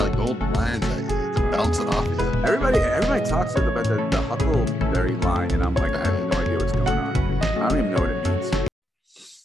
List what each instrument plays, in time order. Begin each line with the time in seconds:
Already playing: string machine A2 C#3 F#3 C#4 F#4, grand piano A4
0.00 analog synth bass F#1, analog polysynth A3 C#4 F#4 A4
0.13 analog synth bass F#1, mid tom
0.27 closed hi-hat
0.41 analog synth bass F#1, analog polysynth A3 C#4 F#4 A4
0.54 analog synth bass F#1, kick, closed hi-hat, mid tom
0.82 analog synth bass F#1, analog polysynth A3 C#4 F#4 A4, snare, closed hi-hat
1.09 analog synth bass F#1, grand piano G#4, closed hi-hat
1.36 analog synth bass E1, string machine G#2 B2 E3 B3 E4, analog polysynth G#3 B3 E4 G#4, grand piano G#4, kick, closed hi-hat
1.64 analog synth bass E2, closed hi-hat
1.78 analog polysynth G#3 B3 E4 G#4
1.92 analog synth bass E1, snare, closed hi-hat
2.06 mid tom
2.18 analog synth bass E1, analog polysynth G#3 B3 E4 G#4, grand piano B4, closed hi-hat
2.33 analog synth bass E1, mid tom
2.46 grand piano E5, closed hi-hat
2.61 analog synth bass E1, analog polysynth G#3 B3 E4 G#4
2.74 analog synth bass E1, grand piano D#5, kick, closed hi-hat, mid tom
3.02 analog synth bass E1, analog polysynth G#3 B3 E4 G#4, snare, closed hi-hat
3.29 analog synth bass E1, closed hi-hat
3.56 analog synth bass A1, string machine A2 C#3 C#4 E4, analog polysynth A3 C#4 E4 A4, grand piano C#5, kick, closed hi-hat
3.84 analog synth bass A2, closed hi-hat
3.98 analog polysynth A3 C#4 E4 A4
4.12 analog synth bass A1, snare, closed hi-hat
4.39 analog synth bass A1, analog polysynth A3 C#4 E4 G#4, kick, closed hi-hat
4.54 analog synth bass A1, mid tom
4.67 closed hi-hat, high tom
4.81 analog synth bass A1, analog polysynth A3 C#4 E4 A4, high tom
4.95 analog synth bass A1, closed hi-hat, mid tom
5.08 mid tom
5.22 analog synth bass A1, analog polysynth A3 C#4 E4 A4, closed hi-hat, mid tom
5.36 mid tom
5.50 analog synth bass A1, closed hi-hat, floor tom
5.64 floor tom
5.76 analog synth bass F#1, string machine A2 C#3 F#3 C#4 F#4, analog polysynth A3 C#4 F#4 A4, grand piano C#5, kick, closed hi-hat
6.05 analog synth bass F#2, analog polysynth A3 C#4 F#4 A4, closed hi-hat
6.31 analog synth bass F#1, analog polysynth A3 C#4 F#4 A4, grand piano C#5, snare, closed hi-hat
6.46 mid tom
6.60 analog synth bass F#1, closed hi-hat
6.74 analog synth bass F#1, mid tom
6.86 analog synth bass F#1, analog polysynth A3 C#4 F#4 A4, grand piano F#5, closed hi-hat
7.15 analog synth bass F#1, analog polysynth A3 C#4 F#4 B4, kick, closed hi-hat, mid tom
7.29 analog synth bass F#1
7.41 analog synth bass A1, grand piano D#5, snare, closed hi-hat
7.56 analog polysynth A3 C#4 F#4 A4
7.70 analog synth bass F#1, closed hi-hat
7.96 analog synth bass F#1, analog polysynth A3 C#4 F#4 A4, string machine D#4, grand piano C#5, kick, closed hi-hat
8.25 analog synth bass F#2, analog polysynth A3 C#4 F#4 A4, closed hi-hat
8.52 analog synth bass F#1, analog polysynth A3 C#4 F#4 A4, snare, closed hi-hat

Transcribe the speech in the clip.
out golden lines at you. They're Uh, bouncing off of you. Everybody, everybody talks about the the Huckleberry line, and I'm like, I have Right. no idea what's going on. Mm. I don't even know what it means.